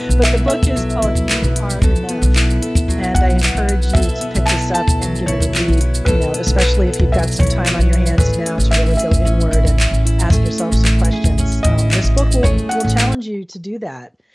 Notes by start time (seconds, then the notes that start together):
Already playing: B2 B3 E4 A4 B4
0.09 B1, shaker
0.23 E4 E5, clap, shaker
0.37 shaker
0.48 A4 E5, open hi-hat
0.63 B1, kick, shaker
0.76 F#3, shaker
0.90 shaker
1.02 B1 E4, open hi-hat
1.15 kick, shaker
1.29 B3, clap, shaker
1.42 B1, shaker
1.56 E4, open hi-hat
1.70 shaker
1.82 B1 B2 A4, kick, shaker
1.96 shaker
2.09 B3, open hi-hat
2.22 B1, shaker
2.35 E4, clap, shaker
2.50 shaker
2.62 A4, open hi-hat
2.75 B1, kick, shaker
2.88 F#3, kick, shaker
3.03 shaker
3.15 B1 E4 F#5, kick, open hi-hat
3.30 shaker
3.39 B3, shaker
3.43 clap, shaker
3.48 shaker
3.55 B1, shaker
3.69 E4, open hi-hat
3.82 shaker
3.89 shaker
3.93 B1 B2 A4 E5, kick, shaker
4.02 shaker
4.09 shaker
4.21 B3, open hi-hat
4.35 B1, shaker
4.46 E4 A5, clap, shaker
4.62 shaker
4.74 A4 A5, open hi-hat
4.87 B1, kick, shaker
5.01 F#3, shaker
5.15 shaker
5.26 B1 E4 C#5, open hi-hat
5.40 kick, shaker
5.54 B3, clap, shaker
5.68 B1, shaker
5.73 shaker
5.77 open hi-hat, shaker
5.81 E4
5.95 shaker
6.05 B1 B2 A4 B4, kick, shaker
6.22 shaker
6.34 B3, open hi-hat
6.47 B1, shaker
6.58 E4 B4, clap, shaker
6.74 shaker
6.87 A4
6.94 open hi-hat
7.00 B1, kick
7.12 F#3 E5, kick, shaker
7.18 shaker
7.23 shaker
7.27 shaker
7.31 shaker
7.36 C#5, kick, shaker
7.40 B1 E4, open hi-hat
7.43 open hi-hat
7.47 open hi-hat
7.50 open hi-hat
7.66 B3, clap, shaker
7.79 B1, shaker
7.93 E4, open hi-hat
8.06 shaker
8.18 A1 A3 G#4 B4, kick, shaker
8.33 shaker
8.46 C#4, open hi-hat
8.58 A1, shaker
8.71 E4 E5, clap, shaker
8.86 shaker
8.88 shaker
8.90 shaker
8.93 shaker
8.95 E5, shaker
8.98 G#4, open hi-hat, shaker
9.11 A1, kick, shaker
9.25 C#4, shaker
9.41 shaker
9.51 A1 E4, open hi-hat
9.65 kick, shaker
9.78 C#4, clap, shaker
9.91 A1, shaker
10.05 E4, open hi-hat
10.20 shaker
10.30 A1 A3 G#4, kick, shaker
10.45 shaker
10.58 C#4, open hi-hat
10.72 A1, shaker
10.85 E4, clap, shaker
10.99 shaker
11.05 open hi-hat
11.13 G#4
11.24 A1, kick, shaker
11.38 C#4, kick, shaker
11.52 shaker
11.63 A1 E4 D#5, kick, open hi-hat
11.78 shaker
11.92 C#4, clap, shaker
12.04 A1, shaker
12.18 E4, open hi-hat
12.32 shaker
12.43 A1 A3 G#4 C#5, kick, shaker
12.58 shaker
12.69 C#4 F#5, open hi-hat
12.80 open hi-hat
12.85 A1
12.90 open hi-hat
12.98 E4, clap, shaker
13.12 shaker